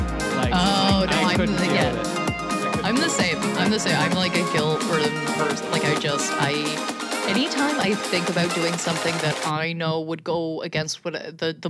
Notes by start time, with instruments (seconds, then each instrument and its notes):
Already playing: grand piano G#2 G#3 A#3 C4 D#4 F4, string section D#3 A#3 G#4 C5, supersaw synth G#3 C4 D#4 A#4 D#5, digital synth lead D#6, riser
0.08 closed hi-hat
0.20 muted trumpet C5, open hi-hat
0.31 supersaw synth G#3 C4 D#4 A#4 D#5, muted trumpet C5, digital synth lead D#6, snare, closed hi-hat
0.43 kick, closed hi-hat
0.55 supersaw synth G#3 C4 D#4 A#4 D#5, digital synth lead D#6, closed hi-hat
0.66 snare, open hi-hat
0.78 closed hi-hat
0.89 supersaw synth G#3 F4, string section G#3 F4, digital synth lead D#6, kick, snare, closed hi-hat
1.01 closed hi-hat
1.12 muted trumpet F5, open hi-hat
1.24 supersaw synth G#3 D#4 F4 C5 D#5, digital synth lead D#6, snare, closed hi-hat
1.35 kick, closed hi-hat
1.47 supersaw synth G#3 D#4 F4 C5 F5, digital synth lead F6, closed hi-hat
1.58 grand piano F3 G#3 C4 D#4, snare, open hi-hat
1.69 grand piano F3 G#3 C4 F4, closed hi-hat
1.81 supersaw synth G#3 D#4 F4 C5 D#5, digital synth lead D#6, kick, snare, closed hi-hat
1.93 closed hi-hat
2.04 open hi-hat
2.16 supersaw synth G#3 D#4 F4 C5 D#5, muted trumpet F5, digital synth lead D#6, closed hi-hat
2.28 muted trumpet F5, kick, closed hi-hat
2.39 supersaw synth G#3 D#4 F4 C5 D#5, digital synth lead D#6, closed hi-hat
2.51 muted trumpet D#5, snare, open hi-hat
2.62 closed hi-hat
2.74 string section C#3 C#5, supersaw synth F3 C#4 C#5, digital synth lead C#6, kick, snare, closed hi-hat, tambourine
2.85 closed hi-hat, tambourine
2.97 snare, open hi-hat, tambourine
3.08 supersaw synth F3 G#3 C#4 G#4 C#5, digital synth lead C#6, closed hi-hat, tambourine
3.20 kick, snare, closed hi-hat, tambourine
3.31 supersaw synth F3 G#3 C#4 G#4 D#5, digital synth lead D#6, closed hi-hat, tambourine
3.42 grand piano C#3 G#3 C#4 F4 G#4, muted trumpet A#4, snare, open hi-hat, tambourine
3.53 grand piano C#3 G#3 C#4 F4 A#4, muted trumpet C5, closed hi-hat, tambourine
3.66 supersaw synth F3 C#4 C#5, digital synth lead C#6, kick, snare, closed hi-hat, tambourine
3.78 closed hi-hat, tambourine
3.89 muted trumpet C5, snare, open hi-hat, tambourine
4.01 supersaw synth F3 G#3 C#4 G#4 C#5, muted trumpet C5, digital synth lead C#6, closed hi-hat, tambourine
4.12 kick, snare, closed hi-hat, tambourine
4.24 supersaw synth F3 G#3 C#4 G#4 C#5, digital synth lead C#6, closed hi-hat, tambourine
4.35 snare, open hi-hat, tambourine
4.47 closed hi-hat, tambourine
4.58 string section D#3 A#3 G4 A#4, supersaw synth G3 A#3 D#4 A#4, digital synth lead D#6, kick, snare, closed hi-hat, tambourine
4.70 closed hi-hat, tambourine
4.81 snare, open hi-hat, tambourine
4.93 supersaw synth G3 A#3 D#4 A#4 D#5, muted trumpet A#4, digital synth lead D#6, closed hi-hat, tambourine
5.05 kick, snare, closed hi-hat, tambourine
5.16 supersaw synth G3 A#3 D#4 A#4 F5, digital synth lead F6, closed hi-hat, tambourine
5.27 grand piano G3 A#3 D#4 G4, muted trumpet A#4, snare, open hi-hat, tambourine
5.38 grand piano G3 A#3 D#4 A#4, muted trumpet G4, closed hi-hat, tambourine
5.51 supersaw synth G3 A#3 D#4 A#4 D#5, digital synth lead D#6, kick, snare, closed hi-hat, tambourine
5.62 closed hi-hat, tambourine
5.74 snare, open hi-hat, tambourine
5.85 supersaw synth G3 A#3 D#4 A#4 D#5, digital synth lead D#6, closed hi-hat, tambourine
5.97 kick, snare, closed hi-hat, tambourine
6.08 supersaw synth G3 A#3 D#4 A#4 D#5, digital synth lead D#6, closed hi-hat, tambourine
6.20 muted trumpet G4, snare, open hi-hat, tambourine
6.32 closed hi-hat, tambourine
6.43 supersaw synth G#3 C4 D#4 A#4 D#5, string section A#3 G#4 C5, digital synth lead D#6, kick, snare, closed hi-hat, tambourine
6.55 snare, closed hi-hat, tambourine
6.66 snare, open hi-hat, tambourine
6.78 supersaw synth G#3 C4 D#4 A#4 D#5, digital synth lead D#6, snare, closed hi-hat, tambourine
6.89 kick, snare, closed hi-hat, tambourine
7.01 supersaw synth G#3 C4 D#4 A#4 F5, digital synth lead F6, snare, closed hi-hat, tambourine
7.12 grand piano G#2 G#3 A#3 C4 D#4, muted trumpet A#4, snare, open hi-hat, tambourine
7.22 grand piano G#2 G#3 A#3 C4 F4, muted trumpet C5, snare, closed hi-hat, tambourine
7.35 supersaw synth G#3 C4 D#4 A#4 D#5, digital synth lead D#6, kick, snare, closed hi-hat, tambourine
7.47 snare, closed hi-hat, tambourine
7.58 muted trumpet C5, snare, open hi-hat, tambourine
7.70 supersaw synth G#3 C4 D#4 A#4 D#5, muted trumpet C5, digital synth lead D#6, snare, closed hi-hat, tambourine
7.81 kick, snare, closed hi-hat, tambourine
7.93 supersaw synth G#3 C4 D#4 A#4 D#5, digital synth lead D#6, snare, closed hi-hat, tambourine
8.05 snare, open hi-hat, tambourine
8.16 snare, closed hi-hat, tambourine
8.28 supersaw synth G#3 F4, string section G#3 F4, digital synth lead D#6, kick, snare, closed hi-hat, tambourine
8.33 snare
8.39 snare, closed hi-hat, tambourine
8.45 snare
8.51 muted trumpet F5, snare, open hi-hat, tambourine
8.56 snare
8.62 supersaw synth G#3 D#4 F4 C5 D#5, digital synth lead D#6, snare, closed hi-hat, tambourine
8.68 snare
8.74 kick, snare, closed hi-hat, tambourine
8.80 snare
8.85 supersaw synth G#3 D#4 F4 C5 F5, digital synth lead F6, snare, closed hi-hat, tambourine
8.91 snare
8.96 grand piano F3 G#3 C4 D#4, snare, open hi-hat, tambourine
9.03 snare
9.07 grand piano F3 G#3 C4 F4, snare, closed hi-hat, tambourine
9.14 snare
9.20 supersaw synth G#3 D#4 F4 C5 D#5, digital synth lead D#6, kick, snare, closed hi-hat, tambourine
9.26 snare
9.31 snare, closed hi-hat, tambourine
9.37 snare
9.43 snare, open hi-hat, tambourine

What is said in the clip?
Like, Oh, I, no, I I'm couldn't the- deal yeah. with it. I couldn't. I'm the with it. same. I'm the same. I'm like a guilt-ridden person. Like I just I anytime I think about doing something that I know would go against what the the